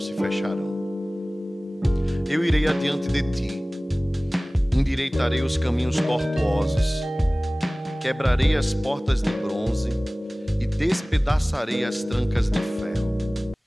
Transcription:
Already playing: tine electric piano G#3 D#4 F#4 A#4 B4 C#5
0.18 tine electric piano G3 D4 F4 A4
0.22 tine electric piano B4
1.82 fingered electric bass F#1, tine electric piano F#3 C#4 F4 G#4, kick, closed hi-hat
1.86 tine electric piano A#4
2.08 closed hi-hat
2.26 closed hi-hat
2.50 kick, closed hi-hat
2.65 tine electric piano F#3 C#4 F4 G#4, closed hi-hat
2.69 tine electric piano C#5, snare
2.92 closed hi-hat
3.08 fingered electric bass A#1, closed hi-hat
3.33 closed hi-hat
3.49 closed hi-hat
3.72 closed hi-hat
3.90 fingered electric bass F#1, closed hi-hat
4.14 closed hi-hat
4.32 snare, closed hi-hat
4.55 kick, closed hi-hat
4.72 fingered electric bass C#2, kick, closed hi-hat
4.97 closed hi-hat
5.12 fingered electric bass D#2, tine electric piano D#3 D#4 G4 A#4 C#5, closed hi-hat
5.37 closed hi-hat
5.54 fingered electric bass D#2, closed hi-hat
5.80 closed hi-hat
5.94 tine electric piano D#3 D#4 G4 A#4 D5, closed hi-hat
5.98 snare
6.04 tine electric piano D#5
6.19 vibraphone A#3 G4, muted fingered electric bass stroke, closed hi-hat
6.36 fingered electric bass C#2, vibraphone C#4 A#4, closed hi-hat
6.61 vibraphone C#5, closed hi-hat
6.77 vibraphone G4 D#5, kick, closed hi-hat
7.02 vibraphone A#4 G5, closed hi-hat
7.19 fingered electric bass D#2, kick, closed hi-hat
7.43 closed hi-hat
7.61 snare, closed hi-hat
7.85 snare, closed hi-hat
8.01 closed hi-hat
8.26 fingered electric bass D#2, kick, closed hi-hat
8.41 fingered electric bass G#1, tine electric piano G#3 D#4 F#4 A#4 B4, kick, closed hi-hat
8.66 closed hi-hat
8.84 closed hi-hat
9.08 kick, closed hi-hat
9.23 tine electric piano G#3 D#4 F#4 A#4, closed hi-hat
9.27 tine electric piano C5, snare
9.33 tine electric piano C#5
9.49 closed hi-hat
9.66 fingered electric bass B1, closed hi-hat
9.91 closed hi-hat
10.06 closed hi-hat
10.30 closed hi-hat
10.48 fingered electric bass G#1, closed hi-hat
10.72 closed hi-hat
10.90 snare, closed hi-hat
11.13 kick, closed hi-hat
11.30 fingered electric bass D#2, kick, closed hi-hat
11.55 closed hi-hat
11.71 tine electric piano G#3 D#4 F#4 A#4 B4, closed hi-hat
11.95 closed hi-hat
12.12 fingered electric bass G#1, closed hi-hat
12.37 kick, closed hi-hat
12.52 tine electric piano G#3 D#4 F#4 A#4, closed hi-hat
12.56 tine electric piano C#5, snare
12.78 muted fingered electric bass stroke, closed hi-hat
12.95 fingered electric bass A#1, closed hi-hat
13.20 closed hi-hat
13.36 closed hi-hat

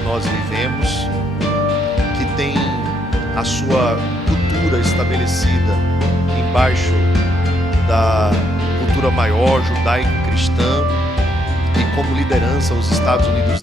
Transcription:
Already playing: fingered electric bass G1, overdriven electric guitar G2 D3 G3 A#3 D4 G4, steel-string acoustic guitar G3 A#3 D4 G4, accordion A#4 D5 G5 D6, mandolin G5
0.23 steel-string acoustic guitar G3 A#3 D4 G4, mandolin A5, snare, closed hi-hat
0.52 steel-string acoustic guitar G3 A#3 D4 G4, mandolin G5, closed hi-hat
0.81 fingered electric bass G1, steel-string acoustic guitar G2 D3 G3 A#3 D4 G4, mandolin G5, kick, closed hi-hat
1.10 steel-string acoustic guitar G3 A#3 D4 G4, closed hi-hat
1.38 steel-string acoustic guitar G3 A#3 D4 G4, mandolin D5, snare, closed hi-hat
1.68 overdriven electric guitar D3, steel-string acoustic guitar G3 A#3 D4 G4, closed hi-hat
1.72 overdriven electric guitar G2
1.97 fingered electric bass G1, steel-string acoustic guitar G2 D3 G3 A#3 D4 G4, mandolin G5, kick, closed hi-hat
2.25 fingered electric bass G1, steel-string acoustic guitar G3 A#3 D4 G4, closed hi-hat
2.54 steel-string acoustic guitar G3 A#3 D4 G4, mandolin A5, snare, closed hi-hat
2.82 steel-string acoustic guitar G3 A#3 D4 G4, mandolin G5, closed hi-hat
3.11 fingered electric bass G1, steel-string acoustic guitar G2 D3 G3 A#3 D4 G4, mandolin G5, kick, closed hi-hat
3.40 steel-string acoustic guitar G3 A#3 D4 G4, closed hi-hat
3.68 steel-string acoustic guitar G3 A#3 D4 G4, mandolin D5, snare, closed hi-hat
3.96 steel-string acoustic guitar G3 A#3 D4 G4, closed hi-hat
4.01 overdriven electric guitar G2 D3
4.26 fingered electric bass F1, overdriven electric guitar F2 C3 A3, steel-string acoustic guitar F3 C4 F4 A4, accordion A4 C5 F5 C6, mandolin E5, kick, closed hi-hat
4.54 fingered electric bass F1, steel-string acoustic guitar C4 F4 A4, mandolin F5, closed hi-hat
4.83 steel-string acoustic guitar F3 C4 F4 A4, mandolin F5, snare, closed hi-hat
5.11 steel-string acoustic guitar C4 F4 A4, mandolin G5, closed hi-hat
5.41 fingered electric bass F1, steel-string acoustic guitar F3 C4 F4 A4, mandolin A5, kick, closed hi-hat
5.70 steel-string acoustic guitar C4 F4 A4, closed hi-hat
5.99 steel-string acoustic guitar F3 C4 F4 A4, snare, closed hi-hat
6.28 overdriven electric guitar F2 C3 F3 A3, steel-string acoustic guitar C4 F4 A4, closed hi-hat
6.57 fingered electric bass F1, overdriven electric guitar F2 C3 A3, steel-string acoustic guitar F3 C4 F4 A4, mandolin F5, kick, closed hi-hat
6.85 fingered electric bass F1, steel-string acoustic guitar C4 F4 A4, closed hi-hat
7.15 steel-string acoustic guitar F3 C4 F4 A4, mandolin G5, kick, snare, closed hi-hat
7.44 steel-string acoustic guitar C4 F4 A4, mandolin F5, closed hi-hat
7.72 fingered electric bass F1, steel-string acoustic guitar F3 C4 F4 A4, kick, closed hi-hat
8.01 steel-string acoustic guitar C4 F4 A4, closed hi-hat
8.31 steel-string acoustic guitar F3 C4 F4 A4, snare, closed hi-hat
8.59 overdriven electric guitar F2 C3 F3 A3, steel-string acoustic guitar C4 F4 A4, closed hi-hat
8.88 fingered electric bass E1, steel-string acoustic guitar E3 G3 C4 E4 G4, accordion G4 E5, mandolin G5, kick, closed hi-hat
9.16 fingered electric bass E1, steel-string acoustic guitar C4 E4 G4, closed hi-hat
9.46 steel-string acoustic guitar G3 C4 E4 G4, mandolin A5, snare, closed hi-hat
9.73 steel-string acoustic guitar C4 E4 G4, mandolin G5, closed hi-hat
10.02 fingered electric bass E1, steel-string acoustic guitar E3 G3 C4 E4 G4, mandolin G5, kick, closed hi-hat
10.31 steel-string acoustic guitar C4 E4 G4, closed hi-hat
10.59 steel-string acoustic guitar G3 C4 E4 G4, mandolin D5, snare, closed hi-hat
10.88 overdriven electric guitar G3, steel-string acoustic guitar C4 E4 G4, closed hi-hat
10.93 overdriven electric guitar E3
11.17 fingered electric bass E1, steel-string acoustic guitar E3 G3 C4 E4 G4, mandolin G5, accordion A#5, kick, closed hi-hat
11.46 fingered electric bass E1, steel-string acoustic guitar C4 E4 G4, closed hi-hat
11.74 steel-string acoustic guitar G3 C4 E4 G4, mandolin A5, snare, closed hi-hat
12.04 steel-string acoustic guitar C4 E4 G4, mandolin G5, closed hi-hat
12.32 fingered electric bass E1, steel-string acoustic guitar E3 G3 C4 E4 G4, mandolin G5, kick, closed hi-hat
12.61 steel-string acoustic guitar C4 E4 G4, closed hi-hat
12.89 steel-string acoustic guitar G3 C4 E4 G4, mandolin D5, snare, closed hi-hat
13.19 fingered electric bass F1, overdriven electric guitar F3 A3, steel-string acoustic guitar D4 F4 A4, accordion A4 D5 F5 D6, kick, closed hi-hat
13.48 steel-string acoustic guitar F3 D4 F4 A4, mandolin E5, closed hi-hat

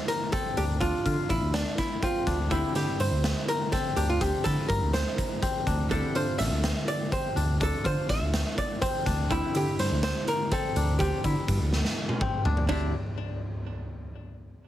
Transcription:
Already playing: hollow-body jazz guitar D3 G3 C4 F4, kora D4 F4
0.08 hollow-body jazz guitar A#4, snare, closed hi-hat
0.32 kora C4, hollow-body jazz guitar A4, kick, closed hi-hat
0.57 analog synth bass D2, kora D4, hollow-body jazz guitar G4, closed hi-hat
0.80 analog synth bass D2, kora D4, hollow-body jazz guitar F4, kick, closed hi-hat
1.06 analog synth bass D3, kora F4, kick, closed hi-hat
1.30 analog synth bass A1, hollow-body jazz guitar E4, kick, closed hi-hat
1.41 analog synth bass D2
1.54 hollow-body jazz guitar D4, snare, closed hi-hat
1.78 hollow-body jazz guitar E4, kick, snare, closed hi-hat
2.03 kora C4, hollow-body jazz guitar F4, kick, closed hi-hat
2.27 analog synth bass D2, kora D4, kick, snare, closed hi-hat
2.50 analog synth bass D2, hollow-body jazz guitar D3 G3 C4 E4, kora C4, kick, closed hi-hat
2.75 analog synth bass D3, kora E4, hollow-body jazz guitar G4, snare, closed hi-hat
2.99 analog synth bass G2, hollow-body jazz guitar C5, closed hi-hat
3.11 analog synth bass D2
3.24 snare, closed hi-hat
3.48 hollow-body jazz guitar A#4, closed hi-hat
3.72 kora C4, hollow-body jazz guitar A4, kick, snare, closed hi-hat
3.96 analog synth bass D2, kora D4, hollow-body jazz guitar G4, closed hi-hat
4.09 hollow-body jazz guitar F4
4.21 analog synth bass D2, kora C4, hollow-body jazz guitar G4, kick, closed hi-hat
4.44 analog synth bass D3, kora E4, hollow-body jazz guitar A4, kick, snare, closed hi-hat
4.68 analog synth bass G2, hollow-body jazz guitar A#4, kick, closed hi-hat
4.82 analog synth bass D2
4.93 hollow-body jazz guitar C5, snare, closed hi-hat
5.18 kick, closed hi-hat
5.42 kora C4, kick, closed hi-hat
5.67 analog synth bass D2, kora D4, kick, closed hi-hat
5.89 analog synth bass D2, hollow-body jazz guitar D3 G3 C4 E4 A4, kora D4, kick, closed hi-hat
6.15 analog synth bass D3, kora F4, hollow-body jazz guitar C5, closed hi-hat
6.39 analog synth bass A1, hollow-body jazz guitar E5, snare, closed hi-hat
6.51 analog synth bass D2
6.64 snare, closed hi-hat
6.88 hollow-body jazz guitar D5, closed hi-hat
7.12 kora C4, hollow-body jazz guitar C5, kick, closed hi-hat
7.36 analog synth bass D2, kora D4, closed hi-hat
7.60 analog synth bass D2, kora D4, hollow-body jazz guitar A4, kick, closed hi-hat
7.84 analog synth bass D3, kora F4, hollow-body jazz guitar C5, kick, closed hi-hat
8.09 analog synth bass A1, hollow-body jazz guitar E5, kick, snare, closed hi-hat
8.21 analog synth bass D2
8.34 snare, closed hi-hat
8.58 hollow-body jazz guitar D5, kick, closed hi-hat
8.81 kora C4, hollow-body jazz guitar C5, kick, closed hi-hat
9.06 analog synth bass D2, kora D4, kick, snare, closed hi-hat
9.29 analog synth bass D2, hollow-body jazz guitar D3 G3 C4 E4, kora C4, kick, closed hi-hat
9.55 analog synth bass D3, kora E4, hollow-body jazz guitar G4, closed hi-hat
9.79 analog synth bass G2, hollow-body jazz guitar C5, snare, closed hi-hat
9.91 analog synth bass D2
10.03 hollow-body jazz guitar C5, snare, closed hi-hat
10.28 hollow-body jazz guitar A#4, closed hi-hat
10.52 kora C4, hollow-body jazz guitar A4, kick, closed hi-hat
10.76 analog synth bass D2, kora D4, closed hi-hat
10.99 analog synth bass D2, kora C4, hollow-body jazz guitar G4, kick, closed hi-hat
11.24 analog synth bass D3, kora E4, kick, closed hi-hat
11.48 analog synth bass G2, kick, closed hi-hat
11.60 analog synth bass D2
11.73 snare
11.85 snare
12.09 high tom
12.21 kora C4, kick, mid tom
12.45 analog synth bass D2, kora D4, floor tom
12.57 floor tom
12.69 analog synth bass D2, hollow-body jazz guitar D3 G3 C4 D4 E4, kora D4, kick, crash

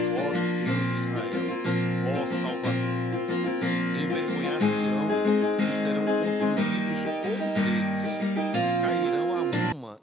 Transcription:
Already playing: string section A#2 F3 D4, steel-string acoustic guitar A#3 D4 F4
0.16 steel-string acoustic guitar A#3 D4 F4
0.33 steel-string acoustic guitar F3 A#3 D4 F4
0.66 steel-string acoustic guitar A#2 F3 A#3 C4 F4
1.16 steel-string acoustic guitar A#3 C4 F4
1.32 steel-string acoustic guitar F3 A#3 C4 F4
1.48 steel-string acoustic guitar A#3 C4 F4
1.64 steel-string acoustic guitar A#2 F3 A#3 C4 F4
2.13 steel-string acoustic guitar A#3 C4 F4
2.30 steel-string acoustic guitar F3 A#3 C4 F4
2.46 steel-string acoustic guitar A#3 C4 F4
2.63 steel-string acoustic guitar A#2 F3 A#3 C4 F4
3.12 steel-string acoustic guitar A#3 C4 F4
3.28 steel-string acoustic guitar F3 A#3 C4 F4
3.44 steel-string acoustic guitar A#3 C4 F4
3.61 steel-string acoustic guitar A#2 F3 A#3 C4 F4
4.10 steel-string acoustic guitar A#3 C4 F4
4.28 steel-string acoustic guitar F3 A#3 C4 F4
4.44 steel-string acoustic guitar A#3 C4 F4
4.60 steel-string acoustic guitar G#2 D#3 G#3 C4 D#4 G#4
5.09 steel-string acoustic guitar G#3 C4 D#4 G#4
5.24 steel-string acoustic guitar G#3 C4 D#4 G#4
5.41 steel-string acoustic guitar G#3 C4 D#4 G#4
5.58 steel-string acoustic guitar G#2 D#3 G#3 C4 D#4 G#4
6.06 steel-string acoustic guitar G#3 C4 D#4 G#4
6.23 steel-string acoustic guitar G#3 C4 D#4 G#4
6.40 steel-string acoustic guitar G#3 C4 D#4 G#4
6.56 steel-string acoustic guitar G2 D#3 G3 A#3 D#4 G4
7.05 steel-string acoustic guitar G3 A#3 D#4 G4
7.23 steel-string acoustic guitar G3 A#3 D#4 G4
7.39 steel-string acoustic guitar G3 A#3 D#4 G4
7.55 steel-string acoustic guitar G2 D#3 G3 A#3 D#4 G4
8.04 steel-string acoustic guitar G3 A#3 D#4 G4
8.20 steel-string acoustic guitar G3 A#3 D#4 G4
8.36 steel-string acoustic guitar G3 A#3 D#4 G4
8.53 steel-string acoustic guitar A#2 F3 A#3 C4 F4
8.86 steel-string acoustic guitar F3 A#3 C4 F4
9.03 steel-string acoustic guitar A#3 C4 F4
9.35 steel-string acoustic guitar A#3 C4 F4
9.52 steel-string acoustic guitar A#2 F3 A#3 C4 D4 F4

